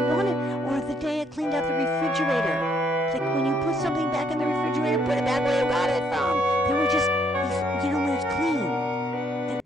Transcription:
Already playing: cello B2, bassoon D4, recorder F#4, viola B4
1.42 cello E3, bassoon E4, viola B4, recorder G5
2.02 viola C#5
2.61 bassoon E4, viola B4, recorder G5
3.20 cello C#3, bassoon E4, viola G4, recorder G5
3.79 cello B2, bassoon D4, viola F#4, recorder F#5
4.39 bassoon D4, viola F#4, recorder F#5
4.84 viola A4
4.98 bassoon D4, viola B4, recorder F#5
6.16 cello F#2, bassoon B3, viola C#5, recorder F#5
6.74 viola D5
7.34 bassoon C#4, viola C#5, recorder F#5
7.50 viola B4
7.64 viola A#4
7.93 bassoon C#4, viola A#4, recorder F#5
8.09 viola B4
8.24 viola A#4
8.53 cello B2, bassoon D4, viola A#4, recorder F#5
9.13 bassoon D4, viola B4, recorder F#5

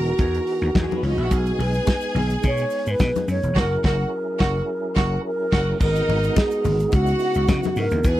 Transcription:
Already playing: slap bass E1, tonewheel organ E3 B3 D#4 F#4 G#4, alto flute F#4, string section A#4 A#5
0.06 closed hi-hat
0.19 slap bass E2, kick, closed hi-hat, muted conga
0.34 closed hi-hat
0.47 open hi-hat
0.62 slap bass D#2, closed hi-hat
0.75 slap bass E2, kick, snare, closed hi-hat, high conga
0.82 string section G#3 G#4
0.90 string section A#3 A#4, closed hi-hat, high conga
0.96 string section B3 B4
1.03 slap bass C#2, string section C#4 C#5, alto flute F#4, open hi-hat
1.10 string section D#4 D#5
1.17 slap bass A#1, string section E4 E5, closed hi-hat
1.25 string section F#4 F#5
1.31 slap bass B1, tonewheel organ G#3, string section G#4 G#5, kick, closed hi-hat, shaker
1.46 closed hi-hat, shaker
1.59 slap bass B1, alto flute B4, open hi-hat, muted conga
1.74 closed hi-hat, shaker
1.86 kick, snare, closed hi-hat, high conga, shaker
2.00 closed hi-hat, shaker
2.15 slap bass B1, open hi-hat, muted conga, low conga
2.30 closed hi-hat, shaker
2.43 slap bass B2, kick, closed hi-hat, muted conga, shaker
2.47 alto flute C#5
2.57 closed hi-hat, shaker
2.70 open hi-hat, shaker
2.86 slap bass G#2, closed hi-hat, shaker
2.90 alto flute B4
2.99 slap bass B2, kick, snare, closed hi-hat, high conga, shaker
3.16 snare, closed hi-hat, high conga, shaker
3.28 slap bass F#2, alto flute C#5, open hi-hat, shaker
3.43 slap bass E1, closed hi-hat, shaker
3.55 slap bass F#1, tonewheel organ F#3 C#4 E4 G#4 A#4, string section F#4 F#5, kick, snare, crash
3.59 alto flute A#4
3.83 slap bass F#1, string section F#4 F#5, alto flute A#4, kick, snare
4.38 slap bass F#1, string section F#4 F#5, kick, snare
4.95 slap bass F#1, string section F#4 F#5, kick, snare
5.27 alto flute A#4
5.51 slap bass F#1, string section F#4 F#5, kick, snare, crash
5.79 slap bass G#1, tonewheel organ G#3 B3 D#4 F#4 A#4, string section D#4 D#5, alto flute A#4, kick, crash, shaker
5.96 closed hi-hat, shaker
6.08 slap bass G#1, open hi-hat, muted conga
6.23 closed hi-hat, shaker
6.36 alto flute G#4, kick, snare, closed hi-hat, high conga, shaker
6.51 closed hi-hat, shaker
6.64 slap bass G#1, open hi-hat, muted conga, low conga, shaker
6.80 closed hi-hat, shaker
6.92 slap bass C#2, tonewheel organ C#3 B3 E4, string section F#4 F#5, alto flute F#4, kick, closed hi-hat, muted conga, shaker
7.06 closed hi-hat, shaker
7.19 open hi-hat, shaker
7.34 slap bass C#2, closed hi-hat, shaker
7.48 slap bass C#3, kick, snare, closed hi-hat, high conga, shaker
7.63 snare, closed hi-hat, high conga, shaker
7.76 slap bass G#2, alto flute A#4, open hi-hat, shaker
7.91 slap bass D#2, closed hi-hat, high conga, shaker
8.04 slap bass E2, tonewheel organ E3 G#4, string section G#4 G#5, alto flute B4, kick, closed hi-hat, shaker

